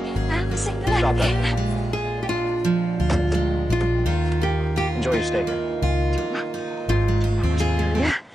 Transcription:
Already playing: fingered electric bass F#1, steel-string acoustic guitar F#3 A#3 C#4 G#4, nylon-string guitar F#4
0.16 fingered electric bass G#1, steel-string acoustic guitar G#4
0.51 steel-string acoustic guitar A#3
0.87 fingered electric bass A#1, steel-string acoustic guitar A#2, nylon-string guitar F4
1.22 steel-string acoustic guitar A#2 F4, nylon-string guitar G4
1.57 steel-string acoustic guitar G#3
1.93 steel-string acoustic guitar F4, nylon-string guitar G#4
2.23 nylon-string guitar G4
2.29 steel-string acoustic guitar D4, nylon-string guitar F4
2.64 steel-string acoustic guitar F3
3.00 fingered electric bass D2, steel-string acoustic guitar F4
3.35 steel-string acoustic guitar G#3
3.70 fingered electric bass A#1, steel-string acoustic guitar D4, nylon-string guitar F4
4.06 fingered electric bass D#2, steel-string acoustic guitar D#3 F4
4.42 steel-string acoustic guitar A#3, nylon-string guitar G4
4.76 steel-string acoustic guitar F4, nylon-string guitar G4
5.12 steel-string acoustic guitar D#4, nylon-string guitar F4
5.47 steel-string acoustic guitar A#3
5.82 fingered electric bass C#2, steel-string acoustic guitar F4
6.18 steel-string acoustic guitar A#3
6.54 steel-string acoustic guitar D#4
6.88 fingered electric bass G#1, steel-string acoustic guitar G#2, nylon-string guitar F4
7.08 steel-string acoustic guitar G#3
7.24 steel-string acoustic guitar F4
7.43 fingered electric bass D#2, steel-string acoustic guitar C4
7.59 steel-string acoustic guitar F4, nylon-string guitar G#4
7.79 steel-string acoustic guitar G#3
7.95 steel-string acoustic guitar C4

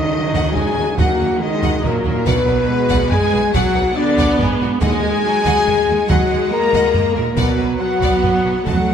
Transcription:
Already playing: cello section D#3, french horn section D#4, trumpet section D#5, violin section D#5
0.12 viola section F#3
0.33 double bass section D#2, violin section D#5 F#5, taiko
0.54 double bass section D#2, cello section G#3, french horn section G#4, violin section A#4 D#5 G#5, trumpet section G#5, taiko low
0.76 double bass section D#2, violin section F#4 A#4
0.96 double bass section D#2, cello section F#3, viola section A#3, french horn section F#4, violin section D#5 F#5, trumpet section F#5, taiko
1.19 double bass section D#2, violin section A#4 D#5
1.39 cello section D#3, viola section G#3, french horn section D#4, trumpet section D#5, violin section D#5
1.62 double bass section D#2, violin section D#5 F#5, taiko
1.82 double bass section D#2, cello section A#2, viola section F#3, french horn section A#3, violin section A#4 D#5, trumpet section A#4, taiko low
2.04 double bass section D#2, cello section A#2, french horn section A#3, violin section F#4 A#4, trumpet section A#4
2.25 double bass section B1, cello section B2, viola section F#3, french horn section B3, violin section B4 D5 F#5, trumpet section B4, taiko
2.47 double bass section B1, violin section B4 D5
2.68 viola section G#3
2.89 double bass section B1, violin section D5 F#5, taiko
3.11 double bass section B1, cello section G#3, french horn section G#4, violin section B4 D5 G#5, trumpet section G#5, taiko low
3.32 double bass section B1, violin section F#4 B4
3.54 double bass section B1, cello section F#3, viola section F#3, french horn section F#4, violin section D5 F#5, trumpet section F#5, taiko
3.74 double bass section B1, violin section B4 D5
3.95 cello section D3, viola section B3, french horn section D4, violin section D5, trumpet section D5
4.17 double bass section B1, violin section D5 F#5, taiko
4.39 double bass section B1, cello section G#2, french horn section G#3, trumpet section G#4, violin section G#4 B4 D5, taiko low
4.60 double bass section B1, violin section F#4 B4
4.81 double bass section D#2, timpani D#3, viola section G#3, cello section G#3, french horn section G#4, violin section D#5 F#5 G#5, trumpet section G#5, taiko
5.02 double bass section D#2, violin section A#4 D#5
5.24 viola section F#3
5.45 double bass section D#2, violin section D#5 F#5, taiko
5.66 double bass section D#2, viola section G#3, violin section A#4 D#5, taiko low
5.88 double bass section D#2, violin section F#4 A#4
6.08 double bass section D#2, cello section F#3, french horn section F#4, violin section D#5 F#5, trumpet section F#5, taiko
6.30 double bass section D#2, violin section A#4 D#5
6.52 cello section A#3, french horn section A#4, trumpet section A#5, violin section A#5
6.72 double bass section D#2, violin section D#5 F#5, taiko
6.94 double bass section D#2, violin section A#4 D#5, taiko low
7.13 double bass section D#2, cello section A#2, french horn section A#3, violin section F#4 A#4, trumpet section A#4
7.36 double bass section B1, cello section B2, viola section F#3, french horn section B3, violin section B4 D5 F#5, trumpet section B4, taiko
7.57 double bass section B1, violin section B4 D5
7.79 cello section F#3, viola section B3, french horn section F#4, violin section F#5, trumpet section F#5
8.01 double bass section B1, violin section D5 F#5, taiko
8.22 double bass section B1, violin section B4 D5, taiko low
8.44 double bass section B1, violin section F#4 B4
8.65 double bass section F2, cello section F#3, viola section A3, french horn section F#4, violin section D#5 F#5 A5, trumpet section F#5, taiko
8.88 double bass section F2, violin section C5 F5

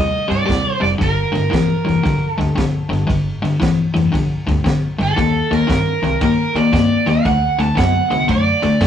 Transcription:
Already playing: upright bass D#2, overdriven electric guitar C3 G3 D#5
0.28 upright bass G2, overdriven electric guitar C3 G3 D5, ride
0.32 snare
0.46 upright bass D#2, overdriven electric guitar C3 G3, kick, ride
0.50 snare
0.80 upright bass F1, overdriven electric guitar C3 G3 D5, ride
0.85 snare
0.98 upright bass G1, overdriven electric guitar G2 D3, kick, ride
1.02 overdriven electric guitar A#4, snare
1.32 upright bass G1, overdriven electric guitar G2 D3, ride
1.36 snare
1.50 upright bass A#1, overdriven electric guitar G2 E3, kick, ride
1.54 snare
1.85 upright bass F1, overdriven electric guitar G2 E3, ride
1.89 snare
2.03 upright bass A#1, overdriven electric guitar G2 D3, kick, snare, ride
2.32 overdriven electric guitar A4
2.38 upright bass D2, overdriven electric guitar G2 D3, snare, ride
2.56 upright bass A#1, overdriven electric guitar G2 D3, kick, snare, ride
2.89 upright bass G1, overdriven electric guitar G2 D3, ride
2.94 snare
3.07 upright bass G1, overdriven electric guitar G2 D3, kick, ride
3.11 snare
3.42 upright bass G1, overdriven electric guitar G2 D3, snare, ride
3.60 upright bass A#1, overdriven electric guitar G2 E3, kick, snare, ride
3.94 upright bass F1, overdriven electric guitar G2 E3, snare, ride
4.12 upright bass A#1, overdriven electric guitar G2 D3, kick, snare, ride
4.47 upright bass D2, overdriven electric guitar G2 D3, snare, ride
4.64 upright bass A#1, overdriven electric guitar G2 D3, kick, snare, ride
4.98 upright bass G1, overdriven electric guitar G2 D3, snare, ride
5.03 overdriven electric guitar A4
5.16 upright bass D#2, overdriven electric guitar D#3 A#3, kick, snare, ride
5.51 upright bass D#2, overdriven electric guitar D#3 A#3 A#4, snare, ride
5.67 upright bass G2, overdriven electric guitar D#3 C4, kick, snare, ride
6.02 upright bass C2, overdriven electric guitar D#3 C4, snare, ride
6.21 upright bass G2, overdriven electric guitar D#3 A#3 A#4, kick, snare, ride
6.54 upright bass A#2, overdriven electric guitar D#3 A#3 D5, snare, ride
6.73 upright bass G2, overdriven electric guitar D#3 A#3, kick, snare, ride
7.06 upright bass D#2, overdriven electric guitar D#3 A#3 F#5, snare, ride
7.25 upright bass D2, overdriven electric guitar D3 A3, kick, snare, ride
7.58 upright bass D2, overdriven electric guitar D3 A3 A5, snare, ride
7.75 upright bass F#2, overdriven electric guitar D3 B3 F#5, kick, snare, ride
8.10 upright bass C2, overdriven electric guitar D3 B3, snare, ride
8.28 upright bass F#2, overdriven electric guitar D3 A3 D5, kick, snare, ride
8.62 upright bass A2, overdriven electric guitar D3 A3, snare, ride
8.81 upright bass F#2, overdriven electric guitar D3 A3, kick, snare, ride

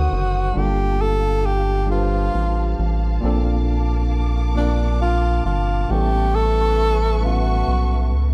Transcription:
Already playing: tine electric piano D3 D#3 C4 F#4 A4 A#4, tenor saxophone F#4, string section C5 F#5 D#6
0.12 analog synth bass F#1
0.54 analog synth bass G1, tine electric piano G3 D4 F4, string section G4
0.58 tine electric piano A#3 A4, tenor saxophone G4, string section F5 A5
1.01 tenor saxophone A4
1.46 tenor saxophone G4
1.86 tine electric piano G3 D4 F4 A4
1.91 tenor saxophone F4, tine electric piano B4
1.99 tine electric piano C5
2.35 analog synth bass A1
2.79 analog synth bass A1
3.21 analog synth bass A#1, tine electric piano A#2 A#3 C4, string section A#3 D6
3.25 tine electric piano D4 A4
4.55 tine electric piano A#2 A#3 C4, tenor saxophone D4
4.59 tine electric piano D4 A#4
5.02 tenor saxophone F4
5.45 analog synth bass G1, tenor saxophone F4
5.88 analog synth bass A1, tine electric piano A2 G3 B3, tenor saxophone G4, string section B4 E5 C#6
5.93 tine electric piano C#4 A4
6.35 tenor saxophone A4
7.20 tine electric piano A2 G3 B3
7.25 tine electric piano C#4 A4, tenor saxophone F#4
7.68 analog synth bass B1
8.12 analog synth bass C#2

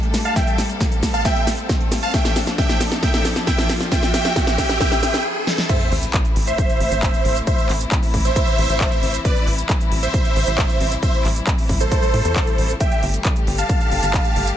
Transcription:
Already playing: string section G3 A3 D4 A4, riser
0.03 closed hi-hat
0.14 snare, open hi-hat, shaker
0.25 supersaw synth F5 A5, closed hi-hat, shaker
0.36 string section C4, supersaw synth E5 G5, kick, snare, closed hi-hat, shaker
0.47 closed hi-hat, shaker
0.58 snare, open hi-hat, shaker
0.69 closed hi-hat, shaker
0.81 kick, snare, closed hi-hat, shaker
0.92 closed hi-hat, shaker
1.03 kick, snare, open hi-hat, shaker
1.14 supersaw synth F5 A5, closed hi-hat, shaker
1.25 supersaw synth E5 G5, kick, snare, closed hi-hat, shaker
1.36 closed hi-hat
1.47 snare, open hi-hat, shaker
1.58 closed hi-hat, shaker
1.69 kick, snare, closed hi-hat, shaker
1.81 closed hi-hat
1.92 snare, open hi-hat, shaker
2.03 supersaw synth F5 A5, closed hi-hat, shaker
2.14 string section F3 D4 A4, supersaw synth E5 G5, kick, snare, closed hi-hat, shaker
2.25 snare, closed hi-hat, shaker
2.36 snare, open hi-hat, shaker
2.47 snare, closed hi-hat, shaker
2.58 supersaw synth E5 G5, kick, snare, closed hi-hat, shaker
2.69 snare, closed hi-hat, shaker
2.81 snare, open hi-hat, shaker
2.92 snare, closed hi-hat, shaker
3.03 supersaw synth E5 G5, kick, snare, closed hi-hat, shaker
3.14 snare, closed hi-hat
3.25 snare, open hi-hat, shaker
3.36 snare, closed hi-hat, shaker
3.47 supersaw synth E5 G5, kick, snare, closed hi-hat, shaker
3.58 snare, closed hi-hat
3.69 snare, open hi-hat, shaker
3.81 snare, closed hi-hat, shaker
3.92 string section G4, supersaw synth E5 G5, kick, snare, closed hi-hat, noise sweep, shaker
4.03 snare, closed hi-hat, shaker
4.14 supersaw synth E5 G5, snare, open hi-hat, shaker
4.25 snare, closed hi-hat, shaker
4.36 supersaw synth E5 G5, kick, snare, closed hi-hat, shaker
4.47 snare, closed hi-hat, shaker
4.58 supersaw synth E5 G5, kick, snare, open hi-hat, shaker
4.69 snare, closed hi-hat, shaker
4.80 supersaw synth E5 G5, kick, snare, closed hi-hat, shaker
4.92 snare, closed hi-hat
5.03 supersaw synth E5 G5, snare, open hi-hat, shaker
5.14 snare, closed hi-hat, shaker
5.47 snare
5.58 snare
5.69 string section C3 E3 A3 E4, supersaw synth C5 E5, kick, closed hi-hat, crash, sub drop, shaker
5.80 closed hi-hat, shaker
5.92 analog synth bass A1, open hi-hat
6.03 closed hi-hat, shaker
6.14 kick, clap, closed hi-hat, shaker
6.25 closed hi-hat, shaker
6.36 analog synth bass A1, open hi-hat
6.47 supersaw synth C5 E5, closed hi-hat, shaker
6.58 kick, closed hi-hat, shaker
6.69 closed hi-hat, shaker
6.80 analog synth bass A1, open hi-hat
6.92 analog synth bass A1, closed hi-hat, shaker
7.03 kick, clap, closed hi-hat, shaker
7.14 closed hi-hat, shaker
7.25 analog synth bass A1, open hi-hat
7.36 closed hi-hat, shaker
7.47 supersaw synth C5 E5, kick, closed hi-hat, shaker
7.58 closed hi-hat, shaker
7.69 analog synth bass A1, clap, open hi-hat
7.81 closed hi-hat, shaker
7.92 kick, clap, closed hi-hat, shaker
8.03 open hi-hat, shaker
8.14 analog synth bass A1, kick, open hi-hat
8.25 supersaw synth C5 E5, shaker
8.36 kick, closed hi-hat, shaker
8.47 closed hi-hat, shaker
8.58 analog synth bass A1, open hi-hat
8.69 analog synth bass A1, shaker
8.81 kick, clap, closed hi-hat, shaker
8.92 closed hi-hat, shaker
9.03 analog synth bass A1, open hi-hat
9.14 closed hi-hat, shaker
9.25 string section G3, supersaw synth B4 D5, kick, closed hi-hat, shaker
9.36 closed hi-hat, shaker
9.47 analog synth bass A1, open hi-hat
9.58 closed hi-hat, shaker
9.69 kick, clap, closed hi-hat, shaker
9.81 closed hi-hat, shaker
9.92 analog synth bass A1, open hi-hat
10.03 supersaw synth C5 E5, closed hi-hat, shaker
10.14 kick, closed hi-hat, shaker
10.25 closed hi-hat, shaker
10.36 analog synth bass A1, open hi-hat
10.47 analog synth bass A1, closed hi-hat, shaker
10.58 kick, clap, closed hi-hat, shaker
10.69 closed hi-hat, shaker
10.80 analog synth bass A1, open hi-hat
10.92 closed hi-hat, shaker
11.03 supersaw synth C5 E5, kick, closed hi-hat, shaker
11.14 closed hi-hat, shaker
11.25 analog synth bass A1, clap, open hi-hat
11.36 shaker
11.47 kick, clap, closed hi-hat, shaker
11.58 open hi-hat, shaker
11.69 analog synth bass A1, kick, open hi-hat
11.80 supersaw synth A4 C5, closed hi-hat, shaker
11.92 kick, closed hi-hat, shaker
12.03 closed hi-hat, shaker
12.14 analog synth bass A2, open hi-hat
12.25 analog synth bass E2, closed hi-hat, shaker
12.36 kick, clap, closed hi-hat, shaker
12.47 closed hi-hat, shaker
12.58 analog synth bass A1, open hi-hat
12.69 closed hi-hat, shaker
12.80 string section D3 A3 G4, supersaw synth E5 G5, kick, closed hi-hat, shaker
12.92 closed hi-hat, shaker
13.03 analog synth bass G1, open hi-hat
13.14 closed hi-hat, shaker
13.25 kick, clap, closed hi-hat, shaker
13.36 closed hi-hat, shaker
13.47 analog synth bass G1, open hi-hat
13.58 supersaw synth F5 A5, closed hi-hat, shaker
13.69 kick, closed hi-hat, shaker
13.81 closed hi-hat, shaker
13.92 analog synth bass G1, open hi-hat
14.03 analog synth bass G1, closed hi-hat, shaker
14.14 kick, clap, closed hi-hat, shaker
14.25 closed hi-hat, shaker
14.36 analog synth bass G1, open hi-hat
14.47 closed hi-hat, shaker

